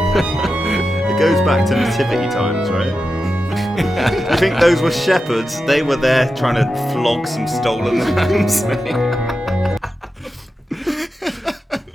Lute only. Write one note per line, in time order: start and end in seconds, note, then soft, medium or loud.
0.00 0.20 F#2 medium
0.00 0.44 B3 soft
0.00 0.46 D#4 soft
0.00 0.46 G#4 soft
0.23 0.47 D#2 medium
0.45 0.74 B3 soft
0.45 1.27 E4 soft
0.45 1.28 G#4 soft
0.50 0.74 E2 soft
0.77 1.01 F#2 medium
1.04 1.28 G#2 medium
1.26 1.55 A#3 soft
1.26 1.56 C#4 soft
1.26 2.09 F#4 soft
1.31 1.55 F#2 soft
1.58 1.82 G#2 soft
1.85 2.10 A#2 medium
2.08 2.90 B3 soft
2.08 2.91 D#4 soft
2.08 2.91 F#4 soft
2.12 2.37 B2 medium
2.40 2.64 G#2 medium
2.68 2.92 F#2 soft
2.91 3.20 G#3 soft
2.91 3.75 E4 soft
2.91 3.76 G#4 soft
2.95 3.20 E2 soft
3.23 3.48 F#2 soft
3.51 3.76 G#2 soft
3.75 4.04 A#3 soft
3.75 4.61 E4 soft
3.75 4.62 F#4 soft
3.79 4.05 F#2 soft
4.08 4.34 G#2 soft
4.36 4.62 A#2 soft
4.61 6.34 B3 soft
4.61 6.35 D#4 soft
4.61 6.35 F#4 soft
4.65 4.92 B2 soft
4.95 5.21 C#3 soft
5.24 5.50 D#3 soft
5.53 5.79 E3 soft
5.82 6.09 D#3 soft
6.11 6.37 C#3 soft
6.35 8.01 B3 soft
6.35 8.02 D#4 soft
6.35 8.03 F#4 soft
6.40 6.65 B2 soft
6.68 6.93 C#3 soft
6.96 7.22 E3 medium
7.24 7.49 D#3 soft
7.52 7.77 B2 medium
7.79 8.04 G#2 soft
8.02 8.31 A#3 soft
8.02 8.86 E4 soft
8.02 8.87 F#4 soft
8.06 8.32 F#2 soft
8.34 8.60 G#2 soft
8.63 8.88 A#2 soft
8.85 9.69 B3 soft
8.85 9.69 D#4 soft
8.85 9.71 F#4 soft
8.90 9.15 B2 soft
9.18 9.43 A#2 medium
9.46 9.71 F#2 medium
9.70 9.77 B3 soft
9.70 9.77 D#4 soft
9.70 9.77 G#4 soft
9.74 9.77 G#2 medium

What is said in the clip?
it goes back to nativity times, right? you think those were shepherds? They were there trying to flog some stolen lambs.